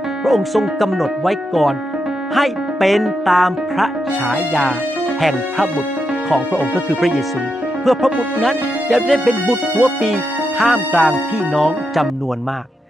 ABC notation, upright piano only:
X:1
M:4/4
L:1/16
Q:1/4=119
K:F#
V:1 name="Upright piano"
C2 D2 C D2 F D2 F2 D C2 D | C2 D2 C D2 F D2 F2 D C2 D | C2 D2 C D2 E C2 F2 D C2 D | C2 D2 C D2 E C2 F2 D C2 D |
C2 D2 C D2 E C2 F2 D C2 D | C2 D2 C D2 E C2 F2 D C2 D |]